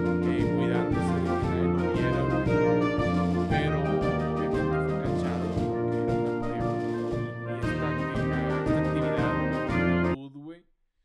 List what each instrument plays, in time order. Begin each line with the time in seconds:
Already playing: tuba F2, euphonium D4, trumpet section A#4
0.04 french horn section A#3 D4 F4, woodwind section F4 F5, snare
0.22 trombone section F3 A#3, french horn section A#3 D4 F4, woodwind section F4 F5, trumpet section A4, snare
0.39 tuba A#1, trumpet section A#4, concert bass drum, snare
0.56 french horn section A#3 D4 F4, woodwind section F4 F5
0.73 trombone section F3 A#3, french horn section A#3 D4 F4, woodwind section F4 F5, trumpet section A4, snare
0.91 tuba F2, euphonium G4, trumpet section G4, concert bass drum, snare
1.07 french horn section A#3 D4 F4, woodwind section F4 F5, trumpet section F4
1.25 trombone section F3 A#3, french horn section A#3 D4 F4, woodwind section F4 F5, trumpet section G4
1.42 tuba F2, euphonium F4, trumpet section A4, concert bass drum, snare
1.59 french horn section C4 D#4 F4, woodwind section F4 D#5
1.77 trombone section F3 D#4, french horn section C4 D#4 F4, woodwind section F4 D#5, trumpet section A#4, snare
1.94 tuba C2, euphonium D#4, trumpet section C5, concert bass drum, snare
2.12 french horn section C4 D#4 F4, woodwind section F4 D#5, snare
2.28 trombone section F3 D#4, french horn section C4 D#4 F4, woodwind section F4 D#5, trumpet section C5, snare
2.46 tuba A#1, euphonium D4, trumpet section A#4, concert bass drum, snare
2.64 french horn section A#3 D4 F4, woodwind section F4 D5
2.81 trombone section F3 D4, french horn section A#3 D4 F4, woodwind section F4 D5, trumpet section D5, snare
2.98 tuba F2, euphonium F4, trumpet section D5, concert bass drum, snare
3.15 french horn section A#3 D4 F4, woodwind section F4 D5
3.32 trombone section F3 D4, french horn section A#3 D4 F4, woodwind section F4 D5
3.50 tuba D#2, french horn section A#3 D#4 G4, euphonium D#4, trumpet section G5, concert bass drum, snare, crash
3.67 woodwind section G4 D#5, trumpet section D#5
3.84 trombone section G3 D#4, woodwind section G4 D#5, trumpet section G5, snare
4.01 tuba D#2, euphonium G4, trumpet section D5, concert bass drum, snare
4.18 woodwind section G4 D#5, trumpet section D#5, snare
4.36 trombone section G3 D#4, woodwind section G4 D#5, trumpet section D5, snare
4.53 tuba D#2, french horn section C4 D#4 G4, euphonium G4, trumpet section C5, concert bass drum, snare
4.71 woodwind section G4 D#5, trumpet section F5
4.87 trombone section G3 D#4, woodwind section G4 D#5, trumpet section D#5, snare
5.04 tuba F2, french horn section A3 D#4 F4, euphonium F4, trumpet section D5, concert bass drum, snare
5.22 woodwind section A4 D#5
5.39 trombone section A3 D#4, woodwind section A4 D#5, trumpet section C5
5.56 tuba A#2, french horn section A#3 D4 F4, euphonium D4, trumpet section A#4, concert bass drum, snare
5.74 woodwind section A#4 D5
5.91 trombone section A#3 D4, woodwind section A#4 D5, snare
6.08 tuba A#2, woodwind section F5, concert bass drum, snare
6.25 snare
6.42 trombone section A#3 D4, woodwind section D#5, snare
6.59 tuba A#2, woodwind section D5, concert bass drum, snare
6.93 trombone section A#3 D4, woodwind section C5
7.11 tuba A#2, woodwind section D5, concert bass drum, snare
7.44 trombone section A#3 D4, flute section F4, woodwind section F4 C5, trumpet section D5
7.62 tuba D#2, flute section D#4, woodwind section D#4, trumpet section C5, concert bass drum, snare, crash
7.79 french horn section G3 C4, woodwind section D#4, flute section D#4, trumpet section C5
7.97 french horn section G3 C4, snare
8.13 tuba D#2, trombone section C4, flute section G4, woodwind section G4, trumpet section D#5, concert bass drum, snare
8.31 french horn section G3 C4, snare
8.49 french horn section G3 C4, woodwind section D4, flute section D4, trumpet section A#4, snare
8.65 tuba D#2, flute section D#4, trombone section D#4, woodwind section D#4, trumpet section C5, concert bass drum, snare
8.83 french horn section G3 C4, snare
9.00 french horn section G3 C4, woodwind section D4, flute section D4, trumpet section A#4, snare
9.16 tuba D#2, trombone section D4, woodwind section D#4, flute section D#4, trumpet section C5, concert bass drum, snare
9.34 french horn section G3 C4, trombone section C4
9.51 french horn section G3 C4, trombone section D#4, snare
9.69 tuba F2, trombone section D4, woodwind section F4, flute section F4, trumpet section D5, concert bass drum, snare
9.86 french horn section A3 C4
10.03 french horn section A3 C4, flute section D#4, woodwind section D#4, trumpet section C5, snare